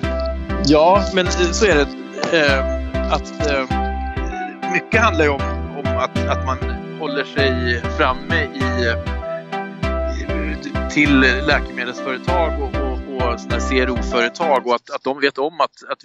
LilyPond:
<<
  \new Staff \with { instrumentName = "Soft synth lead" } { \time 4/4 \key c \lydian \tempo 4 = 98 e''8 r16 d''16 r8 e''16 r16 d''8. r8. d''16 r16 | e''8 r16 e''16 r8 e''16 r16 g''8. r16 fis''16 r16 g''16 r16 | e''8 r16 d''16 r8 e''16 r16 d''8. r8. d''16 r16 | e''8 r16 d''16 r8 e''16 r16 d''8. r16 e''16 r16 g''16 r16 |
e''8 r16 d''16 r8 e''16 r16 d''8. r8. d''16 r16 | e''8 r16 d''16 r8 e''16 r16 d''8. r16 e''16 r16 g''16 r16 | }
  \new Staff \with { instrumentName = "Synth pluck" } { \time 4/4 \key c \lydian <g c' e' g'>16 r8 <g c' e' g'>8. <g c' e' g'>8 <g c' e' g'>16 r8 <g c' e' g'>16 r4 | <g c' e' g'>16 r8 <g c' e' g'>8. <g c' e' g'>8 <g c' e' g'>16 r8 <g c' e' g'>16 r8 <g c' e' g'>16 r16 | <g b e' g'>16 r8 <g b e' g'>8. <g b e' g'>8 <g b e' g'>16 r8 <g b e' g'>16 r4 | <g b e' g'>16 r8 <g b e' g'>8. <g b e' g'>8 <g b e' g'>16 r8 <g b e' g'>16 r8 <g b e' g'>16 r16 |
<g c' e' g'>16 r8 <g c' e' g'>8. <g c' e' g'>8 <g c' e' g'>16 r8 <g c' e' g'>16 r4 | <g c' e' g'>16 r8 <g c' e' g'>8. <g c' e' g'>8 <g c' e' g'>16 r8 <g c' e' g'>16 r8 <g c' e' g'>16 r16 | }
  \new Staff \with { instrumentName = "Analog synth pad" } { \time 4/4 \key c \lydian <g c' e'>1~ | <g c' e'>1 | <e b g'>1~ | <e b g'>1 |
<g c' e'>1~ | <g c' e'>1 | }
  \new Staff \with { instrumentName = "808-style bass" } { \clef bass \time 4/4 \key c \lydian c,8. b,,8 r16 c,16 r16 c,8. a,,16 r4 | c,8. b,,8 r16 c,16 r16 c,8. a,,16 r4 | e,8. d,8 r16 e,16 r16 e,8. c,16 r4 | e,8. d,8 r16 e,16 r16 e,8. c,16 r4 |
c,8. b,,8 r16 c,16 r16 c,8. a,,16 r4 | c,8. b,,8 r16 c,16 r16 c,8. a,,16 r4 | }
>>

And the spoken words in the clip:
Ja, men eh, så är det. Ehm, att, ehm, mycket handlar ju om, om att, att man håller sig framme i till läkemedelsföretag och, och, och såna CRO-företag och att, att de vet om att, att